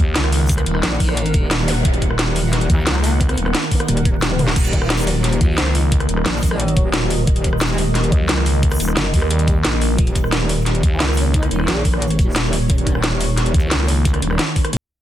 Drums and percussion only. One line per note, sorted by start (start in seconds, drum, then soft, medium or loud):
0.16 snare loud
0.16 closed hi-hat medium
0.24 cross-stick soft
0.32 open hi-hat medium
0.49 kick loud
0.49 closed hi-hat medium
0.58 cross-stick medium
0.58 closed hi-hat soft
0.66 closed hi-hat medium
0.75 cross-stick soft
0.83 snare loud
0.83 closed hi-hat medium
1.00 kick medium
1.00 open hi-hat medium
1.09 cross-stick medium
1.17 closed hi-hat medium
1.26 closed hi-hat soft
1.34 kick loud
1.34 closed hi-hat medium
1.51 snare loud
1.51 closed hi-hat loud
1.68 open hi-hat medium
1.85 kick loud
1.85 closed hi-hat medium
1.94 closed hi-hat soft
2.02 kick medium
2.02 closed hi-hat medium
2.11 cross-stick soft
2.19 snare loud
2.19 closed hi-hat loud
2.36 open hi-hat medium
2.53 snare soft
2.53 closed hi-hat loud
2.61 closed hi-hat soft
2.70 kick loud
2.70 closed hi-hat medium
2.87 snare loud
2.87 closed hi-hat loud
2.95 cross-stick soft
3.04 open hi-hat medium
3.21 kick loud
3.21 closed hi-hat loud
3.29 cross-stick medium
3.29 closed hi-hat soft
3.38 closed hi-hat medium
3.46 cross-stick soft
3.55 snare loud
3.55 closed hi-hat loud
3.71 kick medium
3.71 open hi-hat medium
3.80 cross-stick medium
3.80 closed hi-hat soft
3.88 closed hi-hat loud
3.97 closed hi-hat soft
4.05 kick loud
4.05 closed hi-hat medium
4.22 snare loud
4.22 closed hi-hat loud
4.31 high tom medium
4.39 open hi-hat medium
4.39 mid tom medium
4.48 snare medium
4.56 kick loud
4.56 closed hi-hat loud
4.56 crash medium
4.65 closed hi-hat soft
4.73 kick medium
4.73 closed hi-hat medium
4.82 cross-stick soft
4.90 snare loud
4.90 closed hi-hat loud
5.07 open hi-hat medium
5.24 snare soft
5.24 closed hi-hat loud
5.33 closed hi-hat soft
5.41 kick loud
5.41 closed hi-hat medium
5.58 snare loud
5.58 closed hi-hat loud
5.66 cross-stick medium
5.75 open hi-hat medium
5.92 kick loud
5.92 closed hi-hat loud
6.00 cross-stick medium
6.00 closed hi-hat soft
6.09 closed hi-hat medium
6.17 cross-stick medium
6.26 snare loud
6.26 closed hi-hat medium
6.43 kick medium
6.43 open hi-hat medium
6.51 cross-stick medium
6.60 closed hi-hat medium
6.68 closed hi-hat soft
6.77 kick loud
6.77 closed hi-hat medium
6.94 snare loud
6.94 closed hi-hat loud
7.10 open hi-hat medium
7.27 kick loud
7.27 closed hi-hat medium
7.36 closed hi-hat soft
7.44 kick medium
7.44 closed hi-hat medium
7.53 cross-stick medium
7.61 snare loud
7.61 closed hi-hat medium
7.78 open hi-hat medium
7.95 snare soft
7.95 closed hi-hat medium
8.04 closed hi-hat soft
8.12 kick loud
8.12 closed hi-hat medium
8.29 snare loud
8.29 closed hi-hat loud
8.38 cross-stick medium
8.46 open hi-hat medium
8.63 kick loud
8.63 closed hi-hat medium
8.72 cross-stick medium
8.72 closed hi-hat soft
8.80 closed hi-hat medium
8.88 cross-stick soft
8.97 snare loud
8.97 closed hi-hat medium
9.14 kick medium
9.14 open hi-hat medium
9.22 cross-stick medium
9.31 closed hi-hat medium
9.39 closed hi-hat soft
9.48 kick loud
9.48 closed hi-hat medium
9.65 snare loud
9.65 closed hi-hat medium
9.82 open hi-hat medium
9.98 kick loud
9.98 closed hi-hat medium
10.07 closed hi-hat soft
10.15 kick medium
10.15 closed hi-hat medium
10.24 cross-stick soft
10.32 snare loud
10.32 closed hi-hat medium
10.49 open hi-hat medium
10.66 snare soft
10.66 closed hi-hat medium
10.75 closed hi-hat soft
10.83 kick loud
10.83 closed hi-hat medium
11.00 snare loud
11.00 closed hi-hat medium
11.09 cross-stick soft
11.17 open hi-hat medium
11.34 kick loud
11.34 closed hi-hat medium
11.43 cross-stick medium
11.43 closed hi-hat soft
11.51 closed hi-hat medium
11.60 cross-stick soft
11.68 snare loud
11.68 closed hi-hat medium
11.85 kick medium
11.85 open hi-hat medium
11.94 cross-stick medium
12.02 closed hi-hat medium
12.10 closed hi-hat soft
12.19 kick loud
12.19 closed hi-hat medium
12.36 snare loud
12.36 closed hi-hat loud
12.53 open hi-hat medium
12.70 kick loud
12.70 closed hi-hat medium
12.78 closed hi-hat soft
12.87 kick medium
12.87 closed hi-hat medium
12.95 cross-stick soft
13.04 snare loud
13.04 closed hi-hat loud
13.21 open hi-hat medium
13.38 snare soft
13.38 closed hi-hat medium
13.46 closed hi-hat soft
13.54 kick loud
13.54 closed hi-hat medium
13.71 snare loud
13.71 closed hi-hat loud
13.80 cross-stick soft
13.88 open hi-hat medium
14.05 kick loud
14.05 closed hi-hat loud
14.14 cross-stick medium
14.14 closed hi-hat soft
14.22 closed hi-hat medium
14.31 cross-stick soft
14.39 snare loud
14.39 closed hi-hat loud
14.56 kick medium
14.56 open hi-hat medium
14.65 cross-stick medium
14.65 closed hi-hat soft
14.73 closed hi-hat loud